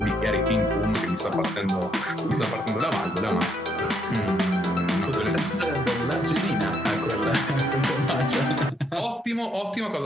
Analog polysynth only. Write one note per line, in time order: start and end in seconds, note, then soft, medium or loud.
0.09 0.86 C5 loud
0.95 1.15 E3 medium
0.95 1.15 E4 medium
1.32 1.52 E3 medium
1.32 1.52 E4 medium
2.06 2.83 E3 medium
2.06 2.83 E4 loud
2.92 3.11 G3 medium
2.92 3.11 G4 loud
3.29 3.48 A3 medium
3.29 3.48 A4 loud
4.03 4.79 G3 medium
4.03 4.79 G4 loud
4.89 5.08 E3 medium
4.89 5.08 E4 loud
5.26 5.45 E3 medium
5.26 5.45 E4 loud
6.00 6.76 E3 medium
6.00 6.76 E4 loud
6.85 7.05 E3 medium
6.85 7.05 E4 loud
7.23 7.42 E3 medium
7.23 7.42 E4 medium
7.96 8.70 B2 medium
7.96 8.70 B3 loud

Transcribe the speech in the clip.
bicchieri pim pum che mi sta partendo, mi sta partendo la valvola, ma Mm, Potresti aggiungere dell'arginina a quel, a quel temacia. Ottimo, ottima cosa.